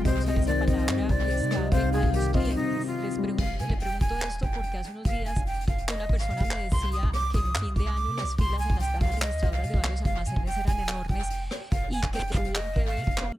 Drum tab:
CC |------------------------------------------------------------------------------------------------|------------------------------------------------------------------------------------------------|x-----------------------------------------------------------------------------------------------|------------------------------------------------------------------------------------------------|
HH |x-----------x-----------x-----------x-----x-----x-----------x-----------x-----------x-----------|x-----------o-----------x---x-------x--x--x--x--------------------------------------------------|------------x-----------x-----------x-----x-----x-----------x-----------x-----------x-----------|x-----------x-----------x---x---x---x-----x-----x-----------x---x---x---x---x---x---------------|
CP |------------------------------------------------x-----------------------------------------------|------------------------------------------------------------------------------------------------|------------------------------------------------x-----------------------------------------------|------------------------------------------------x-----------------------------------x-----------|
SD |------------------------------------------------------------------------------------r-----------|------------------------------------------------------------------------------------------------|------------------------------------------------------------------------------------------------|------------------------------------------------------------------------------------------------|
BD |o-----------------o-----------------o-----------------------o-----------------------------------|o-----------------o-----------------o-----------------------------------------------------------|o-----------------o-----------------o-----------------------o-----------------------------------|o-----------------o-----------------o-----------------------o-----------------o-----------------|

CC |------------------------------------------------------------------------------------------------|------------------------------------------------------------------------------------------------|------------------------------------------------------------------------------------------------|------------------------------------------------------------------------------------------------|
HH |x-----------x-----------x-----------x-----x-----x-----------x-----------x-----------x-----------|x-----------o-----------x---x---x---x--x--x--x--x-----------x-----x-----x-----------------------|x-----------x-----------x-----------x-----x-----x-----------x-----------x-----------x-----------|x-----------x-----------x---x---x---x-----x-----x-----------x---x---x---x---x---x---------------|
CP |------------------------------------------------x-----------------------------------------------|------------------------------------------------x-----------------------------------x-----------|------------------------------------------------x-----------------------------------------------|------------------x-----------------------------x-----------------------------------x-----------|
SD |------------------------r-----------------------------------------------------------r-----------|------------------------------------------------------------------------------------r-----------|------------------------------------------------------------------------------------r-----------|------------------------r-----------------------------------------------------------r-----------|
BD |o-----------------o-----------------o-----------------------o-----------------------------------|o-----------------o-----------------o-----------------------o-----------------o-----------------|o-----------------o-----------------o-----------------------o-----------------------------------|o-----------------o-----------------o-----------------------o-----------------o-----------------|